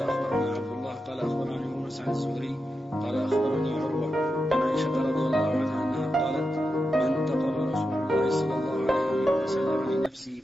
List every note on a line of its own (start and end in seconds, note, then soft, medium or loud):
0.00 0.32 C#3 soft
0.00 0.32 A#3 soft
0.00 0.32 F4 soft
0.00 0.08 C5 medium
0.00 0.33 C#5 medium
0.00 0.33 D#5 medium
0.08 0.30 C5 medium
0.31 1.18 G#2 soft
0.31 2.06 A#4 medium
1.21 2.02 C#3 soft
1.21 2.02 A#3 soft
1.21 2.02 F4 soft
2.06 2.87 C#3 soft
2.06 2.87 A#3 soft
2.06 2.87 F4 soft
2.92 5.29 G#2 soft
3.13 3.44 C4 soft
3.31 3.64 D#4 soft
3.31 4.12 G#4 medium
3.53 3.84 D#3 soft
3.73 4.04 D#4 soft
3.92 4.24 D#3 soft
4.13 4.45 D#4 soft
4.13 4.53 A#4 medium
4.34 4.65 D#3 soft
4.51 4.85 C4 soft
4.51 5.32 C5 medium
4.74 5.05 D#3 soft
4.94 5.25 C4 soft
5.15 5.46 D#3 soft
5.33 7.69 G#2 soft
5.33 6.14 D#5 medium
5.53 5.86 C4 soft
5.74 6.06 D#4 soft
5.94 6.26 D#3 soft
6.14 6.46 D#4 soft
6.14 6.94 F5 medium
6.35 6.66 D#3 soft
6.56 6.87 D#4 soft
6.74 7.06 D#3 soft
6.93 7.26 C4 soft
6.93 7.71 D#5 medium
7.15 7.46 D#3 soft
7.34 7.64 C4 soft
7.54 7.73 D#3 soft
7.73 10.02 G#2 soft
7.92 8.22 D#4 soft
8.10 8.42 G3 soft
8.10 8.88 A#4 medium
8.31 8.62 D#3 soft
8.50 8.81 D#4 soft
8.70 9.01 G3 soft
8.89 9.21 D#4 soft
8.89 9.28 C5 medium
9.09 9.40 G3 soft
9.27 9.59 D#4 soft
9.27 10.05 C#5 medium
9.48 9.79 G3 soft
9.67 9.98 D#4 soft
9.86 10.06 G3 soft